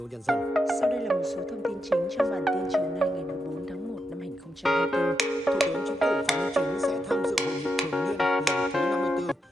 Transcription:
0.28 tine electric piano C#4 G#4 A#4, synth pluck F5
0.56 synth pluck D#5
0.69 synth pluck F5
0.83 synth pluck D#5
1.10 synth pluck C#5
1.65 synth pluck A#4
1.92 synth pluck C5
2.19 tine electric piano C#4 F#4 A#4, synth pluck C#5
2.47 synth pluck F#5
2.74 synth pluck D#5
3.01 synth pluck C#5
4.65 tine electric piano C#4 G#4 A#4
4.92 tine electric piano C#4 G#4 C5
5.20 tine electric piano C#4 G#4 A#4, synth pluck A#4, finger snap
5.47 tine electric piano C#4 G#4 A#4, synth pluck C#5
5.61 synth pluck C#5, finger snap
5.74 tine electric piano C#4 G#4 A#4
6.01 tine electric piano C#4 G#4 A#4, synth pluck D#5
6.29 tine electric piano C#4 G#4 A#4, synth pluck F5, finger snap
6.56 tine electric piano C#4 F#4 A#4, synth pluck C#5
6.83 synth pluck C#5
7.10 tine electric piano C#4 F#4 A#4, synth pluck A#4
7.24 synth pluck A#4
7.38 tine electric piano C#4 F#4 A#4, finger snap
7.65 tine electric piano C#4 F#4 A#4
7.79 finger snap
7.92 tine electric piano C#4 F#4 A#4
8.19 tine electric piano C#4 F#4 A#4
8.47 tine electric piano C#4 F#4 A#4, finger snap
8.74 tine electric piano C#4 F4 C5
9.29 tine electric piano C#4

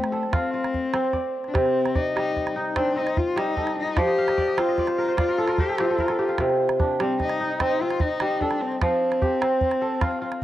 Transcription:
Already playing: kora F3 C4 G4, cello A3
0.04 calabash click
0.12 kora A4, calabash click
0.23 calabash click
0.33 cello C4, kora F4, calabash thump, calabash click
0.53 kora F4
0.64 calabash click
0.74 calabash thump
0.93 kora C4, calabash click
1.05 calabash click
1.13 kora D5, calabash thump, calabash click
1.44 cello D4, calabash click
1.54 kora C3, cello C4, calabash thump, calabash click
1.65 calabash click
1.86 calabash click
1.95 cello D#4, kora D5, calabash thump, calabash click
2.16 kora G3, calabash click
2.37 calabash thump, calabash click
2.47 calabash click
2.56 kora D#4
2.76 kora C4, cello D4, calabash thump, calabash click
2.96 kora C4, cello D#4
3.07 calabash click
3.17 cello F4, calabash thump, calabash click
3.36 kora G3, cello D#4, calabash click
3.57 kora A4, calabash thump
3.67 calabash click
3.79 cello D#4
3.88 calabash click
3.97 kora F3 D5, cello G4, calabash thump, calabash click
4.08 kora D#5, calabash click
4.18 kora F5
4.28 kora D#5, calabash click
4.38 kora D5, calabash thump, calabash click
4.48 kora D#5
4.57 kora C4 F5, cello F4, calabash click
4.69 kora D#5
4.78 kora D5, calabash thump, calabash click
4.87 kora C5, calabash click
4.98 kora A#4
5.08 kora C5
5.17 kora F4 D5, cello F4, calabash thump, calabash click
5.29 kora A#4
5.38 kora A4
5.48 kora A#4, calabash click
5.58 cello G4, kora C5, calabash thump, calabash click
5.69 kora A4
5.78 kora C4 G4, cello F4, calabash click
5.90 kora A4
5.99 kora A#4, calabash thump
6.08 kora A4, calabash click
6.19 kora G4
6.28 kora F4, calabash click
6.38 kora C3, calabash thump, calabash click
6.49 calabash click
6.69 calabash click
6.79 kora D4, calabash thump, calabash click
7.00 kora G3, cello C4, calabash click
7.20 cello D#4, calabash thump, calabash click
7.29 calabash click
7.40 kora D#4
7.60 kora C4, cello D#4, calabash thump, calabash click
7.81 kora C4, cello F4
7.90 calabash click
8.00 cello D#4, calabash thump, calabash click
8.20 kora G3, calabash click
8.41 cello D4, kora A4, calabash thump
8.51 calabash click
8.61 cello C4
8.72 calabash click
8.81 kora F3, cello C4, calabash thump, calabash click
9.11 calabash click
9.21 kora G4, calabash thump
9.41 kora C4, calabash click
9.61 calabash thump
9.71 calabash click
9.81 kora A4
10.01 kora F4, calabash thump, calabash click
10.11 calabash click
10.22 kora F4
10.32 calabash click

